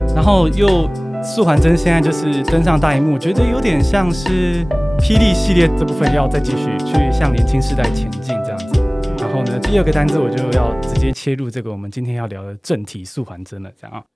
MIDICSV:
0, 0, Header, 1, 6, 480
1, 0, Start_track
1, 0, Tempo, 895522
1, 844, Time_signature, 4, 2, 24, 8
1, 5967, End_track
2, 0, Start_track
2, 0, Title_t, "Felt piano"
2, 0, Program_c, 0, 0
2, 2523, Note_on_c, 0, 74, 79
2, 2747, Note_off_c, 0, 74, 0
2, 2759, Note_on_c, 0, 76, 101
2, 3220, Note_off_c, 0, 76, 0
2, 3240, Note_on_c, 0, 78, 93
2, 3700, Note_off_c, 0, 78, 0
2, 3720, Note_on_c, 0, 79, 103
2, 4445, Note_on_c, 0, 76, 89
2, 4464, Note_off_c, 0, 79, 0
2, 5383, Note_off_c, 0, 76, 0
2, 5967, End_track
3, 0, Start_track
3, 0, Title_t, "Upright piano"
3, 0, Program_c, 1, 0
3, 0, Control_c, 1, 64, 127
3, 0, Note_on_c, 1, 60, 91
3, 0, Note_on_c, 1, 64, 89
3, 0, Note_on_c, 1, 67, 84
3, 0, Note_on_c, 1, 71, 104
3, 367, Note_on_c, 1, 79, 60
3, 372, Note_off_c, 1, 71, 0
3, 593, Note_off_c, 1, 79, 0
3, 607, Note_on_c, 1, 76, 76
3, 659, Note_off_c, 1, 60, 0
3, 664, Note_off_c, 1, 64, 0
3, 669, Note_off_c, 1, 67, 0
3, 754, Note_off_c, 1, 76, 0
3, 767, Note_on_c, 1, 71, 69
3, 831, Note_on_c, 1, 62, 88
3, 841, Note_on_c, 1, 66, 82
3, 851, Control_c, 1, 64, 0
3, 851, Note_on_c, 1, 67, 76
3, 852, Note_off_c, 1, 71, 0
3, 860, Note_on_c, 1, 71, 97
3, 938, Control_c, 1, 64, 127
3, 1029, Note_off_c, 1, 62, 0
3, 1034, Note_off_c, 1, 66, 0
3, 1040, Note_off_c, 1, 67, 0
3, 1044, Note_off_c, 1, 71, 0
3, 1072, Note_on_c, 1, 62, 95
3, 1081, Note_on_c, 1, 66, 74
3, 1092, Note_on_c, 1, 67, 80
3, 1101, Note_on_c, 1, 69, 93
3, 1328, Note_on_c, 1, 71, 58
3, 1451, Note_off_c, 1, 62, 0
3, 1456, Note_off_c, 1, 66, 0
3, 1461, Note_off_c, 1, 67, 0
3, 1466, Note_off_c, 1, 69, 0
3, 1554, Note_off_c, 1, 71, 0
3, 1569, Note_on_c, 1, 74, 73
3, 1715, Note_off_c, 1, 74, 0
3, 1726, Note_on_c, 1, 71, 61
3, 1791, Note_on_c, 1, 60, 93
3, 1800, Note_on_c, 1, 64, 80
3, 1812, Control_c, 1, 64, 0
3, 1812, Note_on_c, 1, 67, 85
3, 1822, Note_on_c, 1, 69, 102
3, 1912, Control_c, 1, 64, 127
3, 1951, Note_off_c, 1, 71, 0
3, 2580, Note_off_c, 1, 60, 0
3, 2585, Note_off_c, 1, 64, 0
3, 2590, Note_off_c, 1, 67, 0
3, 2596, Note_off_c, 1, 69, 0
3, 2750, Note_on_c, 1, 59, 70
3, 2760, Note_on_c, 1, 62, 64
3, 2771, Note_on_c, 1, 66, 62
3, 2772, Control_c, 1, 64, 0
3, 2781, Note_on_c, 1, 69, 81
3, 2866, Control_c, 1, 64, 127
3, 2949, Note_off_c, 1, 59, 0
3, 2954, Note_off_c, 1, 62, 0
3, 2959, Note_off_c, 1, 66, 0
3, 2965, Note_off_c, 1, 69, 0
3, 2991, Note_on_c, 1, 59, 70
3, 3002, Note_on_c, 1, 62, 60
3, 3011, Note_on_c, 1, 66, 64
3, 3023, Note_on_c, 1, 69, 82
3, 3371, Note_off_c, 1, 59, 0
3, 3376, Note_off_c, 1, 62, 0
3, 3381, Note_off_c, 1, 66, 0
3, 3386, Note_off_c, 1, 69, 0
3, 3469, Note_on_c, 1, 59, 75
3, 3479, Note_on_c, 1, 62, 71
3, 3490, Note_on_c, 1, 66, 67
3, 3500, Note_on_c, 1, 69, 83
3, 3710, Note_on_c, 1, 60, 74
3, 3716, Note_off_c, 1, 59, 0
3, 3721, Note_on_c, 1, 64, 70
3, 3722, Note_off_c, 1, 62, 0
3, 3727, Note_off_c, 1, 66, 0
3, 3730, Control_c, 1, 64, 0
3, 3730, Note_on_c, 1, 67, 67
3, 3732, Note_off_c, 1, 69, 0
3, 3741, Note_on_c, 1, 71, 82
3, 3816, Control_c, 1, 64, 127
3, 4499, Note_off_c, 1, 60, 0
3, 4505, Note_off_c, 1, 64, 0
3, 4510, Note_off_c, 1, 67, 0
3, 4515, Note_off_c, 1, 71, 0
3, 4669, Note_on_c, 1, 62, 73
3, 4679, Note_on_c, 1, 66, 63
3, 4689, Note_on_c, 1, 67, 72
3, 4691, Control_c, 1, 64, 0
3, 4700, Note_on_c, 1, 71, 87
3, 4788, Control_c, 1, 64, 127
3, 4868, Note_off_c, 1, 62, 0
3, 4874, Note_off_c, 1, 66, 0
3, 4878, Note_off_c, 1, 67, 0
3, 4884, Note_off_c, 1, 71, 0
3, 4912, Note_on_c, 1, 62, 66
3, 4922, Note_on_c, 1, 66, 66
3, 4932, Note_on_c, 1, 67, 73
3, 4942, Note_on_c, 1, 74, 83
3, 5291, Note_off_c, 1, 62, 0
3, 5296, Note_off_c, 1, 66, 0
3, 5301, Note_off_c, 1, 67, 0
3, 5306, Note_off_c, 1, 74, 0
3, 5393, Note_on_c, 1, 62, 88
3, 5404, Note_on_c, 1, 66, 84
3, 5414, Note_on_c, 1, 67, 82
3, 5426, Note_on_c, 1, 71, 102
3, 5633, Note_on_c, 1, 60, 92
3, 5639, Note_off_c, 1, 62, 0
3, 5643, Note_on_c, 1, 64, 79
3, 5644, Note_off_c, 1, 66, 0
3, 5645, Note_off_c, 1, 67, 0
3, 5652, Control_c, 1, 64, 0
3, 5653, Note_on_c, 1, 67, 87
3, 5655, Note_off_c, 1, 71, 0
3, 5664, Note_on_c, 1, 69, 105
3, 5752, Control_c, 1, 64, 127
3, 5967, Note_off_c, 1, 60, 0
3, 5967, Note_off_c, 1, 64, 0
3, 5967, Note_off_c, 1, 67, 0
3, 5967, Note_off_c, 1, 69, 0
3, 5967, End_track
4, 0, Start_track
4, 0, Title_t, "Analog synth pad"
4, 0, Program_c, 2, 89
4, 0, Note_on_c, 2, 48, 76
4, 0, Note_on_c, 2, 57, 75
4, 0, Note_on_c, 2, 67, 88
4, 0, Note_on_c, 2, 71, 67
4, 822, Note_off_c, 2, 71, 0
4, 834, Note_off_c, 2, 48, 0
4, 834, Note_off_c, 2, 57, 0
4, 834, Note_off_c, 2, 67, 0
4, 840, Note_on_c, 2, 50, 74
4, 840, Note_on_c, 2, 55, 61
4, 842, Note_on_c, 2, 64, 66
4, 843, Note_on_c, 2, 78, 81
4, 1794, Note_off_c, 2, 78, 0
4, 1804, Note_on_c, 2, 60, 76
4, 2744, Note_off_c, 2, 64, 0
4, 2755, Note_off_c, 2, 60, 0
4, 2763, Note_on_c, 2, 66, 81
4, 2765, Note_on_c, 2, 59, 65
4, 3700, Note_off_c, 2, 50, 0
4, 3701, Note_off_c, 2, 55, 0
4, 3714, Note_off_c, 2, 66, 0
4, 3715, Note_off_c, 2, 59, 0
4, 3724, Note_on_c, 2, 57, 68
4, 3724, Note_on_c, 2, 67, 97
4, 3726, Note_on_c, 2, 48, 80
4, 3727, Note_on_c, 2, 71, 69
4, 4675, Note_off_c, 2, 48, 0
4, 4675, Note_off_c, 2, 57, 0
4, 4675, Note_off_c, 2, 67, 0
4, 4676, Note_off_c, 2, 71, 0
4, 4683, Note_on_c, 2, 55, 73
4, 4683, Note_on_c, 2, 78, 83
4, 4684, Note_on_c, 2, 50, 76
4, 4686, Note_on_c, 2, 64, 65
4, 5634, Note_off_c, 2, 55, 0
4, 5634, Note_off_c, 2, 78, 0
4, 5646, Note_on_c, 2, 60, 69
4, 5647, Note_on_c, 2, 55, 78
4, 5967, Note_off_c, 2, 50, 0
4, 5967, Note_off_c, 2, 55, 0
4, 5967, Note_off_c, 2, 60, 0
4, 5967, Note_off_c, 2, 64, 0
4, 5967, End_track
5, 0, Start_track
5, 0, Title_t, "Sub bass"
5, 0, Program_c, 3, 38
5, 0, Note_on_c, 3, 33, 103
5, 121, Note_on_c, 3, 31, 95
5, 129, Note_off_c, 3, 33, 0
5, 464, Note_off_c, 3, 31, 0
5, 847, Note_on_c, 3, 28, 103
5, 1053, Note_off_c, 3, 28, 0
5, 1328, Note_on_c, 3, 30, 97
5, 1533, Note_off_c, 3, 30, 0
5, 1815, Note_on_c, 3, 26, 104
5, 2017, Note_off_c, 3, 26, 0
5, 2041, Note_on_c, 3, 26, 89
5, 2249, Note_off_c, 3, 26, 0
5, 2290, Note_on_c, 3, 28, 85
5, 2494, Note_off_c, 3, 28, 0
5, 2530, Note_on_c, 3, 30, 97
5, 2734, Note_off_c, 3, 30, 0
5, 2768, Note_on_c, 3, 31, 113
5, 3108, Note_off_c, 3, 31, 0
5, 3250, Note_on_c, 3, 30, 89
5, 3454, Note_off_c, 3, 30, 0
5, 3736, Note_on_c, 3, 33, 104
5, 3937, Note_off_c, 3, 33, 0
5, 3962, Note_on_c, 3, 31, 88
5, 4305, Note_off_c, 3, 31, 0
5, 4688, Note_on_c, 3, 28, 113
5, 4893, Note_off_c, 3, 28, 0
5, 5170, Note_on_c, 3, 30, 106
5, 5374, Note_off_c, 3, 30, 0
5, 5655, Note_on_c, 3, 26, 99
5, 5967, Note_off_c, 3, 26, 0
5, 5967, End_track
6, 0, Start_track
6, 0, Title_t, "Drums"
6, 44, Note_on_c, 9, 82, 46
6, 98, Note_off_c, 9, 82, 0
6, 118, Note_on_c, 9, 36, 86
6, 121, Note_on_c, 9, 82, 49
6, 172, Note_off_c, 9, 36, 0
6, 174, Note_off_c, 9, 82, 0
6, 282, Note_on_c, 9, 82, 49
6, 335, Note_off_c, 9, 82, 0
6, 364, Note_on_c, 9, 37, 114
6, 367, Note_on_c, 9, 82, 70
6, 418, Note_off_c, 9, 37, 0
6, 420, Note_off_c, 9, 82, 0
6, 509, Note_on_c, 9, 82, 50
6, 563, Note_off_c, 9, 82, 0
6, 759, Note_on_c, 9, 82, 54
6, 812, Note_off_c, 9, 82, 0
6, 840, Note_on_c, 9, 82, 73
6, 843, Note_on_c, 9, 36, 126
6, 894, Note_off_c, 9, 82, 0
6, 896, Note_off_c, 9, 36, 0
6, 994, Note_on_c, 9, 82, 53
6, 1048, Note_off_c, 9, 82, 0
6, 1084, Note_on_c, 9, 82, 51
6, 1137, Note_off_c, 9, 82, 0
6, 1247, Note_on_c, 9, 82, 47
6, 1301, Note_off_c, 9, 82, 0
6, 1311, Note_on_c, 9, 82, 69
6, 1330, Note_on_c, 9, 37, 103
6, 1365, Note_off_c, 9, 82, 0
6, 1383, Note_off_c, 9, 37, 0
6, 1482, Note_on_c, 9, 82, 46
6, 1536, Note_off_c, 9, 82, 0
6, 1556, Note_on_c, 9, 82, 51
6, 1576, Note_on_c, 9, 37, 34
6, 1609, Note_off_c, 9, 82, 0
6, 1630, Note_off_c, 9, 37, 0
6, 1719, Note_on_c, 9, 82, 51
6, 1773, Note_off_c, 9, 82, 0
6, 1795, Note_on_c, 9, 82, 64
6, 1811, Note_on_c, 9, 36, 92
6, 1848, Note_off_c, 9, 82, 0
6, 1864, Note_off_c, 9, 36, 0
6, 1959, Note_on_c, 9, 82, 43
6, 2013, Note_off_c, 9, 82, 0
6, 2037, Note_on_c, 9, 82, 51
6, 2038, Note_on_c, 9, 36, 85
6, 2091, Note_off_c, 9, 36, 0
6, 2091, Note_off_c, 9, 82, 0
6, 2199, Note_on_c, 9, 82, 45
6, 2253, Note_off_c, 9, 82, 0
6, 2284, Note_on_c, 9, 37, 105
6, 2286, Note_on_c, 9, 82, 70
6, 2337, Note_off_c, 9, 37, 0
6, 2339, Note_off_c, 9, 82, 0
6, 2429, Note_on_c, 9, 82, 52
6, 2483, Note_off_c, 9, 82, 0
6, 2674, Note_on_c, 9, 36, 102
6, 2679, Note_on_c, 9, 82, 58
6, 2728, Note_off_c, 9, 36, 0
6, 2732, Note_off_c, 9, 82, 0
6, 2763, Note_on_c, 9, 36, 124
6, 2763, Note_on_c, 9, 82, 69
6, 2764, Note_on_c, 9, 42, 99
6, 2816, Note_off_c, 9, 82, 0
6, 2817, Note_off_c, 9, 36, 0
6, 2817, Note_off_c, 9, 42, 0
6, 2919, Note_on_c, 9, 82, 51
6, 2922, Note_on_c, 9, 42, 47
6, 2973, Note_off_c, 9, 82, 0
6, 2976, Note_off_c, 9, 42, 0
6, 3004, Note_on_c, 9, 42, 66
6, 3006, Note_on_c, 9, 82, 50
6, 3057, Note_off_c, 9, 42, 0
6, 3059, Note_off_c, 9, 82, 0
6, 3154, Note_on_c, 9, 42, 48
6, 3168, Note_on_c, 9, 82, 45
6, 3207, Note_off_c, 9, 42, 0
6, 3221, Note_off_c, 9, 82, 0
6, 3232, Note_on_c, 9, 82, 68
6, 3250, Note_on_c, 9, 42, 75
6, 3253, Note_on_c, 9, 37, 112
6, 3286, Note_off_c, 9, 82, 0
6, 3303, Note_off_c, 9, 42, 0
6, 3306, Note_off_c, 9, 37, 0
6, 3402, Note_on_c, 9, 42, 40
6, 3404, Note_on_c, 9, 82, 49
6, 3456, Note_off_c, 9, 42, 0
6, 3457, Note_off_c, 9, 82, 0
6, 3478, Note_on_c, 9, 82, 49
6, 3486, Note_on_c, 9, 42, 72
6, 3531, Note_off_c, 9, 82, 0
6, 3540, Note_off_c, 9, 42, 0
6, 3641, Note_on_c, 9, 82, 49
6, 3642, Note_on_c, 9, 42, 51
6, 3695, Note_off_c, 9, 82, 0
6, 3696, Note_off_c, 9, 42, 0
6, 3717, Note_on_c, 9, 82, 72
6, 3723, Note_on_c, 9, 42, 80
6, 3731, Note_on_c, 9, 36, 91
6, 3771, Note_off_c, 9, 82, 0
6, 3776, Note_off_c, 9, 42, 0
6, 3785, Note_off_c, 9, 36, 0
6, 3882, Note_on_c, 9, 82, 44
6, 3886, Note_on_c, 9, 42, 46
6, 3936, Note_off_c, 9, 82, 0
6, 3940, Note_off_c, 9, 42, 0
6, 3954, Note_on_c, 9, 42, 73
6, 3958, Note_on_c, 9, 36, 84
6, 3963, Note_on_c, 9, 82, 46
6, 4007, Note_off_c, 9, 42, 0
6, 4012, Note_off_c, 9, 36, 0
6, 4016, Note_off_c, 9, 82, 0
6, 4124, Note_on_c, 9, 82, 46
6, 4125, Note_on_c, 9, 42, 45
6, 4178, Note_off_c, 9, 82, 0
6, 4179, Note_off_c, 9, 42, 0
6, 4203, Note_on_c, 9, 42, 82
6, 4205, Note_on_c, 9, 37, 116
6, 4209, Note_on_c, 9, 82, 70
6, 4256, Note_off_c, 9, 42, 0
6, 4258, Note_off_c, 9, 37, 0
6, 4262, Note_off_c, 9, 82, 0
6, 4351, Note_on_c, 9, 82, 53
6, 4357, Note_on_c, 9, 42, 45
6, 4404, Note_off_c, 9, 82, 0
6, 4410, Note_off_c, 9, 42, 0
6, 4445, Note_on_c, 9, 42, 68
6, 4498, Note_off_c, 9, 42, 0
6, 4598, Note_on_c, 9, 82, 53
6, 4609, Note_on_c, 9, 42, 60
6, 4652, Note_off_c, 9, 82, 0
6, 4663, Note_off_c, 9, 42, 0
6, 4682, Note_on_c, 9, 82, 71
6, 4684, Note_on_c, 9, 36, 122
6, 4685, Note_on_c, 9, 42, 102
6, 4736, Note_off_c, 9, 82, 0
6, 4737, Note_off_c, 9, 36, 0
6, 4739, Note_off_c, 9, 42, 0
6, 4839, Note_on_c, 9, 82, 45
6, 4844, Note_on_c, 9, 42, 45
6, 4893, Note_off_c, 9, 82, 0
6, 4897, Note_off_c, 9, 42, 0
6, 4923, Note_on_c, 9, 42, 73
6, 4928, Note_on_c, 9, 82, 51
6, 4976, Note_off_c, 9, 42, 0
6, 4981, Note_off_c, 9, 82, 0
6, 5073, Note_on_c, 9, 42, 49
6, 5090, Note_on_c, 9, 82, 44
6, 5126, Note_off_c, 9, 42, 0
6, 5144, Note_off_c, 9, 82, 0
6, 5159, Note_on_c, 9, 82, 65
6, 5167, Note_on_c, 9, 42, 84
6, 5170, Note_on_c, 9, 37, 99
6, 5213, Note_off_c, 9, 82, 0
6, 5220, Note_off_c, 9, 42, 0
6, 5223, Note_off_c, 9, 37, 0
6, 5321, Note_on_c, 9, 42, 43
6, 5328, Note_on_c, 9, 82, 46
6, 5374, Note_off_c, 9, 42, 0
6, 5381, Note_off_c, 9, 82, 0
6, 5402, Note_on_c, 9, 82, 51
6, 5406, Note_on_c, 9, 42, 81
6, 5455, Note_off_c, 9, 82, 0
6, 5460, Note_off_c, 9, 42, 0
6, 5562, Note_on_c, 9, 42, 47
6, 5565, Note_on_c, 9, 82, 51
6, 5615, Note_off_c, 9, 42, 0
6, 5618, Note_off_c, 9, 82, 0
6, 5641, Note_on_c, 9, 82, 70
6, 5642, Note_on_c, 9, 42, 79
6, 5651, Note_on_c, 9, 36, 89
6, 5694, Note_off_c, 9, 82, 0
6, 5696, Note_off_c, 9, 42, 0
6, 5705, Note_off_c, 9, 36, 0
6, 5804, Note_on_c, 9, 82, 50
6, 5805, Note_on_c, 9, 42, 45
6, 5858, Note_off_c, 9, 42, 0
6, 5858, Note_off_c, 9, 82, 0
6, 5872, Note_on_c, 9, 42, 72
6, 5878, Note_on_c, 9, 36, 86
6, 5882, Note_on_c, 9, 82, 50
6, 5926, Note_off_c, 9, 42, 0
6, 5931, Note_off_c, 9, 36, 0
6, 5936, Note_off_c, 9, 82, 0
6, 5967, End_track
0, 0, End_of_file